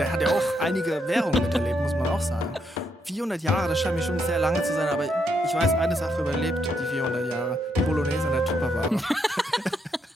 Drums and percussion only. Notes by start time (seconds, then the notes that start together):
0.26 darbuka tek, frame drum
0.61 darbuka tek, frame drum
1.16 darbuka ka
1.33 darbuka dum, frame drum
1.71 darbuka ka
2.05 darbuka tek, frame drum
2.41 darbuka tek, frame drum
2.59 darbuka ka
2.77 darbuka tek, frame drum
3.13 darbuka ka
3.31 darbuka ka
3.48 darbuka dum, frame drum
4.20 darbuka tek
4.56 darbuka tek, frame drum
4.91 darbuka tek, frame drum
5.27 darbuka ka
5.45 darbuka ka
5.63 darbuka dum, frame drum
6.34 darbuka tek, frame drum
6.69 darbuka tek, frame drum
7.04 darbuka tek, frame drum
7.41 darbuka ka
7.58 darbuka ka
7.76 darbuka dum, frame drum
8.48 darbuka tek, frame drum
8.84 darbuka tek, frame drum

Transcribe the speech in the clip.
Der hat ja auch einige Währungen miterlebt, muss man auch sagen. 400 Jahre, das scheint mir schon sehr lange zu sein, aber ich weiß, eine Sache überlebt die 400 Jahre. Die Bolognese in der Tupperware.